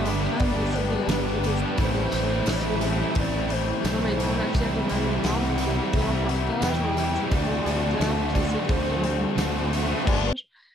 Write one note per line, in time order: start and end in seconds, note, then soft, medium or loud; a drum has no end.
0.00 0.27 G1 medium
0.00 0.40 G2 medium
0.00 0.40 D3 medium
0.00 0.24 G3 medium
0.00 0.41 E5 loud
0.05 0.22 B3 medium
0.05 0.21 D4 medium
0.05 0.20 G4 medium
0.05 open hi-hat medium
0.05 tambourine medium
0.21 0.57 G3 medium
0.21 0.56 B3 medium
0.21 0.55 D4 medium
0.21 0.55 G4 medium
0.39 0.95 G1 medium
0.39 0.77 D5 loud
0.39 kick loud
0.39 open hi-hat medium
0.55 0.71 G3 medium
0.55 0.72 B3 medium
0.55 0.73 D4 medium
0.55 0.74 G4 medium
0.72 1.08 G3 medium
0.72 1.08 B3 medium
0.72 1.08 D4 medium
0.72 1.09 G4 medium
0.72 1.44 B4 medium
0.72 muted overdriven electric guitar stroke soft
0.72 open hi-hat medium
1.06 1.63 G1 loud
1.06 1.60 G2 medium
1.06 1.60 D3 loud
1.06 1.27 G3 loud
1.06 1.26 B3 loud
1.06 1.24 D4 loud
1.06 1.24 G4 loud
1.06 snare loud
1.06 open hi-hat medium
1.06 tambourine medium
1.25 1.41 G3 medium
1.25 1.42 B3 medium
1.25 1.43 D4 medium
1.25 1.45 G4 medium
1.41 1.62 G3 medium
1.41 1.60 B3 medium
1.41 1.59 D4 medium
1.41 1.59 G4 medium
1.41 open hi-hat medium
1.41 tambourine medium
1.59 1.77 G3 medium
1.59 1.77 B3 medium
1.59 1.76 D4 medium
1.59 1.80 G4 medium
1.77 2.06 A1 medium
1.77 2.44 A2 medium
1.77 2.10 E3 loud
1.77 2.11 A3 loud
1.77 2.13 C4 loud
1.77 2.14 E4 loud
1.77 2.51 C5 loud
1.77 kick loud
1.77 open hi-hat medium
1.77 tambourine medium
2.11 2.40 A1 medium
2.11 2.46 E3 medium
2.11 2.31 A3 medium
2.11 2.30 C4 medium
2.11 2.28 E4 medium
2.11 open hi-hat medium
2.11 tambourine medium
2.28 2.46 A3 medium
2.28 2.47 C4 medium
2.28 2.48 E4 medium
2.45 3.02 A1 medium
2.45 3.16 A2 medium
2.45 2.80 E3 medium
2.45 2.80 A3 loud
2.45 2.82 C4 medium
2.45 2.83 E4 medium
2.45 3.20 E5 loud
2.45 snare loud
2.45 open hi-hat medium
2.45 tambourine medium
2.62 2.80 A3 medium
2.62 2.83 C4 medium
2.62 2.84 E4 medium
2.80 3.33 E3 medium
2.80 3.00 A3 medium
2.80 3.00 C4 medium
2.80 2.96 E4 medium
2.80 open hi-hat medium
2.80 tambourine medium
2.98 3.35 A3 medium
2.98 3.34 C4 medium
2.98 3.32 E4 medium
3.15 3.71 A1 medium
3.15 3.54 D5 loud
3.15 kick loud
3.15 open hi-hat medium
3.33 3.49 A3 medium
3.33 3.51 C4 medium
3.33 3.52 E4 medium
3.49 3.84 E3 medium
3.49 3.85 A3 medium
3.49 3.87 C4 medium
3.49 3.86 E4 medium
3.49 4.21 C5 medium
3.49 muted overdriven electric guitar stroke soft
3.49 open hi-hat medium
3.84 4.40 B1 medium
3.84 4.37 A2 loud
3.84 4.19 E3 loud
3.84 4.05 A3 loud
3.84 4.04 C4 loud
3.84 4.01 E4 loud
3.84 snare loud
3.84 open hi-hat medium
3.84 tambourine medium
4.02 4.20 A3 medium
4.02 4.22 C4 medium
4.02 4.22 E4 medium
4.20 4.53 E3 medium
4.20 4.39 A3 medium
4.20 4.39 C4 medium
4.20 4.36 E4 medium
4.20 open hi-hat medium
4.20 tambourine medium
4.37 4.54 A3 medium
4.37 4.57 C4 medium
4.37 4.53 E4 medium
4.54 4.82 C2 medium
4.54 5.23 C3 medium
4.54 4.88 E3 medium
4.54 4.89 G3 medium
4.54 4.91 C4 loud
4.54 4.91 E4 loud
4.54 5.26 E5 loud
4.54 kick loud
4.54 open hi-hat medium
4.54 tambourine medium
4.89 5.18 C2 medium
4.89 5.24 E3 medium
4.89 5.09 G3 medium
4.89 5.09 C4 medium
4.89 5.06 E4 medium
4.89 open hi-hat medium
4.89 tambourine medium
5.08 5.25 G3 medium
5.08 5.26 C4 medium
5.08 5.26 E4 medium
5.24 5.79 C2 medium
5.24 5.93 C3 medium
5.24 5.57 E3 medium
5.24 5.58 G3 medium
5.24 5.59 C4 loud
5.24 5.60 E4 medium
5.24 5.91 F#5 loud
5.24 snare loud
5.24 open hi-hat medium
5.24 tambourine medium
5.41 5.58 G3 medium
5.41 5.61 C4 medium
5.41 5.61 E4 medium
5.58 6.10 E3 medium
5.58 5.77 G3 medium
5.58 5.75 C4 medium
5.58 5.74 E4 medium
5.58 open hi-hat medium
5.58 tambourine medium
5.76 6.11 G3 medium
5.76 6.10 C4 medium
5.76 6.08 E4 medium
5.91 6.48 C2 medium
5.91 6.63 E5 loud
5.91 kick loud
5.91 open hi-hat medium
6.09 6.27 G3 medium
6.09 6.28 C4 medium
6.09 6.29 E4 medium
6.27 6.61 E3 medium
6.27 6.61 G3 medium
6.27 6.63 C4 medium
6.27 6.63 E4 loud
6.27 muted overdriven electric guitar stroke soft
6.27 open hi-hat medium
6.61 7.17 E2 medium
6.61 7.14 C3 loud
6.61 6.95 E3 loud
6.61 6.80 G3 loud
6.61 6.79 C4 loud
6.61 6.77 E4 loud
6.61 7.33 G5 loud
6.61 snare medium
6.61 open hi-hat medium
6.61 tambourine loud
6.78 6.96 G3 medium
6.78 6.97 C4 medium
6.78 6.98 E4 medium
6.96 7.29 E3 medium
6.96 7.16 G3 medium
6.96 7.14 C4 medium
6.96 7.13 E4 medium
6.96 open hi-hat medium
6.96 tambourine medium
7.14 7.31 G3 medium
7.14 7.30 C4 medium
7.14 7.29 E4 medium
7.31 7.59 D2 medium
7.31 7.64 D3 loud
7.31 7.65 A3 medium
7.31 7.67 C4 loud
7.31 7.68 F#4 loud
7.31 8.01 D5 loud
7.31 kick loud
7.31 open hi-hat medium
7.31 tambourine medium
7.65 7.93 D2 medium
7.65 7.98 D3 medium
7.65 7.85 A3 medium
7.65 7.83 C4 medium
7.65 7.82 F#4 medium
7.65 open hi-hat medium
7.65 tambourine medium
7.83 7.99 A3 medium
7.83 8.00 C4 medium
7.83 8.01 F#4 medium
7.99 8.55 D2 medium
7.99 8.32 D3 medium
7.99 8.33 A3 medium
7.99 8.35 C4 medium
7.99 8.35 F#4 medium
7.99 8.36 E5 loud
7.99 snare loud
7.99 open hi-hat medium
7.99 tambourine medium
8.17 8.33 A3 medium
8.17 8.34 C4 medium
8.17 8.35 F#4 medium
8.33 8.86 D3 medium
8.33 8.54 A3 medium
8.33 8.52 C4 medium
8.33 8.51 F#4 medium
8.33 8.68 D5 medium
8.33 kick medium
8.33 open hi-hat medium
8.33 tambourine medium
8.52 8.87 A3 medium
8.52 8.85 C4 medium
8.52 8.84 F#4 medium
8.69 9.24 D2 medium
8.69 9.34 C5 medium
8.69 kick loud
8.69 open hi-hat medium
8.69 tambourine soft
8.85 9.02 A3 medium
8.85 9.03 C4 medium
8.85 9.04 F#4 medium
9.01 9.34 D3 medium
9.01 9.36 A3 medium
9.01 9.37 C4 medium
9.01 9.38 F#4 medium
9.01 muted overdriven electric guitar stroke soft
9.01 open hi-hat medium
9.36 9.92 D2 loud
9.36 9.70 D3 loud
9.36 9.55 A3 medium
9.36 9.54 C4 loud
9.36 9.52 F#4 loud
9.36 snare loud
9.36 open hi-hat medium
9.36 tambourine medium
9.53 9.71 A3 medium
9.53 9.72 C4 medium
9.53 9.72 F#4 medium
9.71 10.04 D3 medium
9.71 9.90 A3 medium
9.71 9.89 C4 medium
9.71 9.88 F#4 medium
9.71 10.08 E5 loud
9.71 open hi-hat medium
9.71 tambourine medium
9.89 10.06 A3 medium
9.89 10.05 C4 medium
9.89 10.05 F#4 medium
10.05 10.32 G1 medium
10.05 10.33 G2 medium
10.05 10.33 D3 loud
10.05 10.33 G3 loud
10.05 10.33 B3 loud
10.05 10.33 D4 loud
10.05 10.33 G4 loud
10.05 10.33 D5 loud
10.05 kick loud
10.05 crash loud